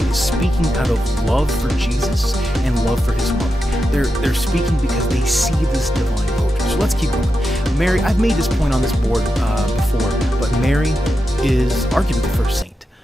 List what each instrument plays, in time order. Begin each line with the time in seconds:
Already playing: synth stab A#3 D4 G4, ambient pad F4 A#4 D5
0.11 synth arpeggio sound A#3, closed hi-hat, tambourine
0.21 sub bass G1, synth arpeggio sound G3, open hi-hat, tambourine
0.32 sub bass G1, synth stab A#3 D4 G4, closed hi-hat, tambourine
0.42 synth arpeggio sound G4, kick, closed hi-hat, tambourine
0.53 closed hi-hat, tambourine
0.64 sub bass G1, synth arpeggio sound A#3, open hi-hat, tambourine
0.75 sub bass G1, synth arpeggio sound G3, closed hi-hat, tambourine
0.85 kick, snare, closed hi-hat, tambourine
0.96 synth arpeggio sound G4, closed hi-hat, tambourine
1.06 sub bass G1, open hi-hat, tambourine
1.17 sub bass G1, synth arpeggio sound A#3, closed hi-hat, tambourine
1.27 synth arpeggio sound G3, kick, closed hi-hat, tambourine
1.38 closed hi-hat, tambourine
1.49 sub bass G1, synth stab A#3 D4 G4, synth arpeggio sound G4, open hi-hat, tambourine
1.60 sub bass G1, closed hi-hat, tambourine
1.70 synth arpeggio sound A#3, kick, snare, closed hi-hat, tambourine
1.81 synth arpeggio sound G3, closed hi-hat, tambourine
1.91 sub bass G1, open hi-hat, tambourine
2.02 sub bass G1, synth stab A#3 D4 G4, synth arpeggio sound G4, closed hi-hat, tambourine
2.12 kick, closed hi-hat, tambourine
2.23 synth arpeggio sound A#3, closed hi-hat, tambourine
2.34 sub bass G1, synth arpeggio sound G3, open hi-hat, tambourine
2.45 sub bass G1, closed hi-hat, tambourine
2.55 synth arpeggio sound G4, kick, snare, closed hi-hat, tambourine
2.66 closed hi-hat, tambourine
2.76 sub bass G1, synth arpeggio sound A#3, open hi-hat, tambourine
2.87 sub bass G1, synth arpeggio sound G3, closed hi-hat, tambourine
2.98 kick, closed hi-hat, tambourine
3.09 synth arpeggio sound G4, closed hi-hat, tambourine
3.17 sub bass G1, synth stab A#3 D4 G4, ambient pad C5, open hi-hat, tambourine
3.30 sub bass G1, synth arpeggio sound A#3, closed hi-hat, tambourine
3.40 synth arpeggio sound G3, kick, snare, closed hi-hat, tambourine
3.51 closed hi-hat, tambourine
3.61 sub bass G1, synth arpeggio sound G4, open hi-hat, tambourine
3.72 sub bass G1, synth stab A#3 D4 G4, closed hi-hat, tambourine
3.83 synth arpeggio sound A#3, kick, closed hi-hat, tambourine
3.94 synth arpeggio sound G3, closed hi-hat, tambourine
4.04 sub bass G1, open hi-hat, tambourine
4.15 sub bass G1, synth arpeggio sound G4, closed hi-hat, tambourine
4.25 kick, snare, closed hi-hat, tambourine
4.36 synth arpeggio sound A#3, closed hi-hat, tambourine
4.47 sub bass G1, synth arpeggio sound G3, open hi-hat, tambourine
4.57 sub bass G1, closed hi-hat, tambourine
4.68 synth arpeggio sound G4, kick, closed hi-hat, tambourine
4.79 closed hi-hat, tambourine
4.89 sub bass G1, synth arpeggio sound A#3, synth stab A#3 D4 G4, open hi-hat, tambourine
5.00 sub bass G1, synth arpeggio sound G3, closed hi-hat, tambourine
5.10 kick, snare, closed hi-hat, tambourine
5.21 synth arpeggio sound G4, closed hi-hat, tambourine
5.32 sub bass G1, open hi-hat, tambourine
5.43 sub bass G1, synth arpeggio sound A#3, closed hi-hat, tambourine
5.53 synth arpeggio sound G3, kick, closed hi-hat, tambourine
5.64 closed hi-hat, tambourine
5.74 sub bass G1, synth arpeggio sound G4, open hi-hat, tambourine
5.85 sub bass G1, closed hi-hat, tambourine
5.96 synth arpeggio sound A#3, kick, snare, closed hi-hat, tambourine
6.07 synth arpeggio sound G3, closed hi-hat, tambourine
6.17 sub bass G1, open hi-hat, tambourine
6.28 sub bass G1, synth arpeggio sound G4, closed hi-hat, tambourine
6.38 synth arpeggio sound G3, kick, closed hi-hat, tambourine
6.49 closed hi-hat, tambourine
6.58 sub bass G1, synth stab A#3 D4 G4, synth arpeggio sound G4, ambient pad D5, open hi-hat, tambourine
6.70 sub bass G1, closed hi-hat, tambourine
6.81 synth arpeggio sound A#3, kick, snare, closed hi-hat, tambourine
6.92 synth arpeggio sound G3, closed hi-hat, tambourine
7.02 sub bass G1, open hi-hat, tambourine
7.13 sub bass G1, synth stab A#3 D4 G4, synth arpeggio sound G4, closed hi-hat, tambourine
7.23 kick, closed hi-hat, tambourine
7.34 synth arpeggio sound A#3, closed hi-hat, tambourine
7.44 sub bass G1, synth arpeggio sound G3, open hi-hat, tambourine
7.55 sub bass G1, closed hi-hat, tambourine
7.66 synth arpeggio sound G4, kick, snare, closed hi-hat, tambourine
7.77 closed hi-hat, tambourine
7.87 sub bass G1, synth arpeggio sound A#3, open hi-hat, tambourine
7.98 sub bass G1, synth arpeggio sound G3, closed hi-hat, tambourine
8.08 kick, closed hi-hat, tambourine
8.19 synth arpeggio sound G4, closed hi-hat, tambourine
8.30 sub bass G1, synth stab A#3 D4 G4, open hi-hat, tambourine
8.40 sub bass G1, synth arpeggio sound A#3, closed hi-hat, tambourine
8.51 synth arpeggio sound G3, kick, snare, closed hi-hat, tambourine
8.62 closed hi-hat, tambourine
8.72 sub bass G1, synth arpeggio sound G4, open hi-hat, tambourine
8.83 sub bass G1, synth stab A#3 D4 G4, closed hi-hat, tambourine
8.93 synth arpeggio sound A#3, kick, closed hi-hat, tambourine
9.04 synth arpeggio sound G3, closed hi-hat, tambourine
9.15 sub bass G1, open hi-hat, tambourine
9.26 sub bass G1, synth arpeggio sound G4, closed hi-hat, tambourine
9.36 kick, snare, closed hi-hat, tambourine
9.47 synth arpeggio sound A#3, closed hi-hat, tambourine
9.57 sub bass G1, synth arpeggio sound G3, open hi-hat, tambourine
9.68 sub bass G1, closed hi-hat, tambourine
9.78 synth arpeggio sound G4, kick, closed hi-hat, tambourine
9.89 closed hi-hat, tambourine
9.98 sub bass G1, synth arpeggio sound A#3, synth stab A#3 D4 G4, ambient pad C5, open hi-hat, tambourine
10.11 sub bass G1, synth arpeggio sound G3, closed hi-hat, tambourine
10.21 kick, snare, closed hi-hat, tambourine
10.32 synth arpeggio sound G4, closed hi-hat, tambourine
10.42 sub bass G1, open hi-hat, tambourine
10.53 sub bass G1, synth stab A#3 D4 G4, synth arpeggio sound A#3, closed hi-hat, tambourine
10.64 synth arpeggio sound G3, kick, closed hi-hat, tambourine
10.74 closed hi-hat, tambourine
10.85 sub bass G1, synth arpeggio sound G4, open hi-hat, tambourine
10.96 sub bass G1, closed hi-hat, tambourine
11.06 synth arpeggio sound A#3, kick, snare, closed hi-hat, tambourine
11.17 synth arpeggio sound G3, closed hi-hat, tambourine
11.27 sub bass G1, open hi-hat, tambourine
11.38 sub bass G1, synth arpeggio sound G4, closed hi-hat, tambourine
11.49 kick, closed hi-hat, tambourine
11.60 synth arpeggio sound A#3, closed hi-hat, tambourine
11.70 sub bass G1, synth arpeggio sound G3, synth stab A#3 D4 G4, open hi-hat, tambourine
11.81 sub bass G1, closed hi-hat, tambourine
11.91 synth arpeggio sound G4, kick, snare, closed hi-hat, tambourine
12.02 closed hi-hat, tambourine
12.12 sub bass G1, synth arpeggio sound A#3, open hi-hat, tambourine
12.23 sub bass G1, synth arpeggio sound G3, synth stab A#3 D4 G4, closed hi-hat, tambourine
12.34 kick, closed hi-hat, tambourine
12.45 synth arpeggio sound G4, closed hi-hat, tambourine
12.55 sub bass G1, open hi-hat, tambourine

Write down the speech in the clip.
is speaking out of love for Jesus and love for his mother. They're they're speaking because they see this divine poetry. So let's keep going. Mary, I've made this point on this board uh, before, but Mary is arguably the first saint.